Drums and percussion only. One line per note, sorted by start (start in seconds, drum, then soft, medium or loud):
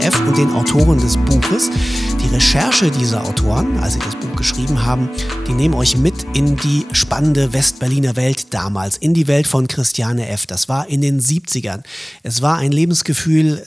0.01 shaker medium
0.14 clap loud
0.14 mid tom medium
0.14 shaker medium
0.34 shaker soft
0.66 shaker medium
0.79 kick loud
0.79 shaker medium
0.99 shaker soft
1.31 shaker medium
1.44 clap loud
1.44 shaker medium
1.64 shaker soft
1.76 kick loud
1.96 shaker medium
2.09 shaker medium
2.28 shaker soft
2.60 shaker medium
2.72 clap loud
2.72 shaker medium
2.92 shaker soft
3.25 shaker medium
3.37 kick loud
3.37 shaker medium
3.57 shaker soft
3.89 shaker medium
4.02 clap medium
4.02 shaker medium
4.21 shaker soft
4.34 kick loud
4.54 shaker medium
4.67 shaker medium
4.86 shaker soft
5.18 shaker medium
5.31 clap loud
5.31 shaker soft
5.50 shaker soft
5.83 shaker medium
5.95 kick loud
5.95 shaker medium
6.15 shaker soft
6.47 shaker medium
6.59 clap loud
6.59 shaker medium
6.79 shaker soft
6.92 kick loud
7.11 shaker medium
7.24 shaker medium
7.43 shaker soft
7.75 shaker medium
7.88 clap medium
7.88 shaker medium
8.08 shaker soft
8.40 shaker medium
8.53 kick loud
8.53 shaker medium
8.73 shaker soft
9.05 shaker medium
9.17 clap medium
9.17 shaker medium
9.37 shaker soft
9.50 kick medium
9.69 shaker medium
9.82 shaker soft
10.02 shaker soft
10.34 shaker medium
10.47 clap medium
10.47 shaker soft
10.66 shaker soft
10.99 shaker medium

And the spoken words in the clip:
F. und den Autoren des Buches. Die Recherche dieser Autoren Autoren, als sie das Buch geschrieben haben, die nehmen euch mit in die spannende Westberliner Welt damals, in die Welt von Christiane F. Das war in den 70ern. Es war ein Lebensgefühl